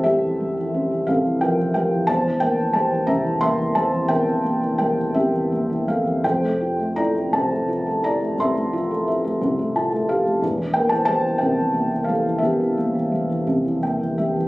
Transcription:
X:1
M:6/8
L:1/16
Q:3/8=58
K:F
V:1 name="Felt piano"
[Ge]6 [Af]2 [Bg]2 [Bg]2 | [ca]2 [Bg]2 [ca]2 [eb]2 [ec']2 [ca]2 | [Bg]4 [Bg]2 [Ge]4 [Af]2 | [cg]4 [db]2 [ca]4 [db]2 |
[ec']6 z2 a2 f2 | z2 [Bg] [ca] [ca]2 [Bg]4 [Af]2 | [Ge]8 g2 e2 |]
V:2 name="Felt piano" clef=bass
[C,,C,E,A,] E, G, E, C E, [C,,C,] E, F, E, G, E, | [E,,,E,,] E, B, E, G, E, [C,,C,] E, B, E, G, E, | [E,,,E,,] E, B, E, G, E, [C,,C,] E, B, E, G, E, | [F,,,F,,] A, F A, E A, [C,,C,] A, F A, E A, |
C,, A, F A, e A, [C,,C,] A, F A, G A, | [E,,,E,,] E, B, E, G, E, [C,,C,] E, B, E, G, E, | [E,,,E,,] E, B, E, G, E, [C,,C,] E, B, E, G, E, |]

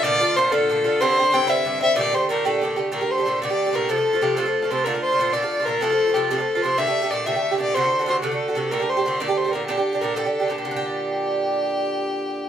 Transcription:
X:1
M:6/8
L:1/16
Q:3/8=125
K:Gdor
V:1 name="Fiddle"
d4 c2 A6 | c4 g2 e4 e2 | d2 c2 B2 A4 G2 | B2 c4 d4 B2 |
A4 G2 A4 c2 | B2 c4 d4 B2 | A4 G2 A4 c2 | e4 d2 e4 d2 |
c4 c2 A6 | B2 c4 d2 c2 B2 | G4 B2 A4 G2 | G12- |
G12 |]
V:2 name="Bouzouki"
[B,,D,A,F]2 [D,A,F]2 [B,,D,A,F]2 [B,,D,A,F]2 [B,,D,A,F]2 [D,A,F]2 | [G,,D,CE]2 [D,CE]2 [G,,D,CE]2 [G,,D,CE]2 [G,,D,CE]2 [D,CE]2 | [B,,D,A,G]2 [D,A,G]2 [B,,D,A,G]2 [B,,D,A,G]2 [B,,D,A,G]2 [D,A,G]2 | [B,,D,A,G] [D,A,G]2 [D,A,G] [B,,D,A,G]2 [B,,D,A,G] [D,A,G]2 [D,A,G] [B,,D,A,G]2 |
[C,F,A,F] [F,A,F]2 [F,A,F] [C,F,A,F]2 [C,F,A,F] [F,A,F]2 [F,A,F] [C,F,A,F]2 | [B,,D,A,F] [D,A,F]2 [D,A,F] [B,,D,A,F]2 [B,,D,A,F] [D,A,F]2 [D,A,F] [B,,D,A,F]2 | [C,F,A,F] [F,A,F]2 [F,A,F] [C,F,A,F]2 [C,F,A,F] [F,A,F]2 [F,A,F] [C,F,A,F]2 | [B,,D,A,G] [D,A,G]2 [D,A,G] [B,,D,A,G]2 [B,,D,A,G] [D,A,G]2 [D,A,G] [B,,D,A,G]2 |
[C,D,A,^F] [D,A,F]2 [D,A,F] [C,D,A,F]2 [C,D,A,F] [D,A,F]2 [D,A,F] [C,D,A,F]2 | [B,,D,A,G] [D,A,G]2 [D,A,G] [B,,D,A,G]2 [B,,D,A,G] [D,A,G]2 [D,A,G] [B,,D,A,G]2 | [B,,D,DG] [D,DG]2 [D,DG] [B,,D,DG]2 [B,,D,DG] [D,DG]2 [D,DG] [B,,D,DG]2 | [B,,D,DG]12- |
[B,,D,DG]12 |]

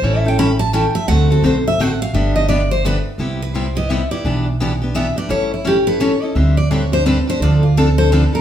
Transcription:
X:1
M:3/4
L:1/16
Q:"Swing" 1/4=171
K:G
V:1 name="Steel-string acoustic guitar"
(3^c2 e2 g2 b2 a2 g2 e2 | f2 A2 c2 e2 f2 =f2 | e2 _e2 d2 c2 B2 z2 | z2 B2 c2 _e2 =e2 d2- |
d2 z6 e2 d2 | ^c2 E2 G2 B2 c2 _e2 | e2 d2 ^c2 =c2 B2 c2 | d2 =F2 A2 c2 B2 _B2 |]
V:2 name="Steel-string acoustic guitar"
[E,G,^CEA]2 [CEA]2 [E,G,CEA] z3 [E,G,CEA] z3 | [D,A,CFA]2 [CFA]2 [D,A,CFA] z3 [D,A,CFA] z3 | [D,G,B,DG]2 [B,DG]2 [D,G,B,DG] z3 [D,G,B,DG] z3 | [C,G,B,EG]2 z2 [C,G,B,EG] z [B,EG]2 [C,G,B,EG] z [B,EG]2 |
[B,,E,B,DG]2 z2 [B,,E,B,DG] z [B,DG]2 [B,,E,B,DG] z [B,DG]2 | [E,G,^CEA]2 z2 [E,G,CEA] z [CEA]2 [E,G,CEA] z [CEA]2 | [D,G,CDG]2 z2 [D,G,CDG] z [CDG]2 [D,G,CDG] z [CDG]2 | [D,=F,CDA]2 z2 [D,F,CDA] z [CDA]2 [D,F,CDA] z [CDA]2 |]
V:3 name="Upright bass" clef=bass
A,,,12 | D,,4 B,,,4 A,,,4 | G,,,12 | C,,12 |
B,,,12 | A,,,12 | D,,12 | D,,12 |]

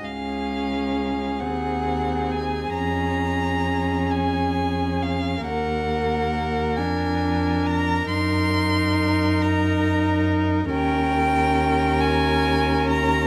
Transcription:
X:1
M:6/8
L:1/8
Q:3/8=45
K:Db
V:1 name="Violin"
f3 g2 a | b3 a2 f | g3 a2 b | c'3 b2 z |
=g3 a2 b |]
V:2 name="Violin"
A6- | A6 | B6- | B6 |
B6 |]
V:3 name="Viola"
D3 C3 | D6 | B,3 =D3 | E6 |
D6 |]
V:4 name="Cello" clef=bass
D,,3 E,,3 | F,,6 | E,,3 F,,3 | G,,6 |
E,,6 |]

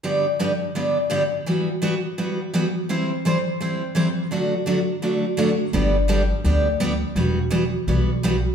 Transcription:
X:1
M:4/4
L:1/16
Q:"Swing" 1/4=168
K:G
V:1 name="Steel-string acoustic guitar"
[G,,D,G,B,DG]2 z2 [G,,D,G,B,DG] z3 [G,,D,G,B,DG]2 z2 [G,,D,G,B,DG] z3 | [E,G,B,F]2 z2 [E,G,B,F] z3 [E,G,B,F]2 z2 [E,G,B,F] z3 | [E,G,CEc]2 z2 [E,G,CEc] z3 [E,G,CEc]2 z2 [E,G,CEc] z3 | [D,F,A,DF]2 z2 [D,F,A,DF] z3 [D,F,A,DF]2 z2 [D,F,A,DF] z3 |
[D,G,B,DG]2 z2 [D,G,B,DG] z3 [D,G,B,DG]2 z2 [D,G,B,DG] z3 | [E,G,B,F]2 z2 [E,G,B,F] z3 [E,G,B,F]2 z2 [E,G,B,F] z3 |]
V:2 name="Upright bass" clef=bass
z16 | z16 | z16 | z16 |
G,,,8 D,,8 | E,,,8 B,,,8 |]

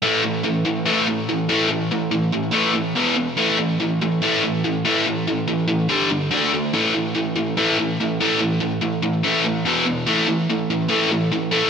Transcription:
X:1
M:4/4
L:1/8
Q:1/4=144
K:Ephr
V:1 name="Overdriven electric guitar" clef=bass
[A,,E,A,] [A,,E,] [A,,E,] [A,,E,] [A,,E,A,] [A,,E,] [A,,E,] [A,,E,A,] | [A,,E,] [A,,E,] [A,,E,] [A,,E,] [A,,E,A,] [A,,E,] [E,,B,,E,] [E,,B,,] | [A,,E,A,] [A,,E,] [A,,E,] [A,,E,] [A,,E,A,] [A,,E,] [A,,E,] [A,,E,A,] | [A,,E,] [A,,E,] [A,,E,] [A,,E,] [G,,D,G,] [G,,D,] [D,A,D] [D,A,] |
[A,,E,A,] [A,,E,] [A,,E,] [A,,E,] [A,,E,A,] [A,,E,] [A,,E,] [A,,E,A,] | [A,,E,] [A,,E,] [A,,E,] [A,,E,] [A,,E,A,] [A,,E,] [E,,B,,E,] [E,,B,,] | [A,,E,A,] [A,,E,] [A,,E,] [A,,E,] [A,,E,A,] [A,,E,] [A,,E,] [A,,E,A,] |]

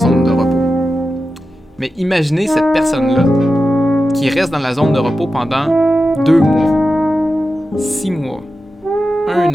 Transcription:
X:1
M:4/4
L:1/8
Q:"Swing" 1/4=76
K:Fdor
V:1 name="Trombone"
C3 z3 E C | _D3 z3 =E ^C | E3 z3 A F |]
V:2 name="Grand piano"
[F,,F,A,B,EG]8 | [B,,F,_DAc]4 [=A,,=E,^CG^d]4 | [A,,E,B,Cg]3 [A,CDA]4- [A,CDA] |]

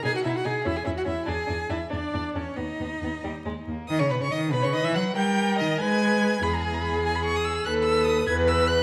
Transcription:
X:1
M:6/8
L:1/16
Q:3/8=96
K:B
V:1 name="Violin"
g f e f g2 e g e f e2 | g4 e2 =d4 c2 | d8- d2 z2 | d' c' b c' d'2 b c' d' e' f'2 |
=g'4 d'2 ^g'6 | b a g a b2 g b c' d' e'2 | f'2 e'2 d'2 g'2 e'2 f'2 |]
V:2 name="Viola"
G F E F G2 E G E F E2 | G4 E2 =D4 C2 | D8- D2 z2 | z6 B6 |
A6 B6 | G12 | =A6 B6 |]
V:3 name="Violin"
D2 D2 D2 C2 C2 C2 | =D2 D2 D2 D2 D2 D2 | B,2 B,2 B,2 =G,2 ^G,2 A,2 | d c B c d2 B c d e f2 |
=g4 d2 ^g6 | G6 G6 | B6 B6 |]
V:4 name="Cello" clef=bass
B,,2 B,,2 B,,2 E,,2 E,,2 E,,2 | E,,2 E,,2 E,,2 E,,2 E,,2 E,,2 | D,,2 D,,2 D,,2 D,,2 D,,2 D,,2 | D, C, B,, C, D,2 B,, C, D, E, F,2 |
=G,4 D,2 ^G,6 | E,,12 | D,,6 E,,6 |]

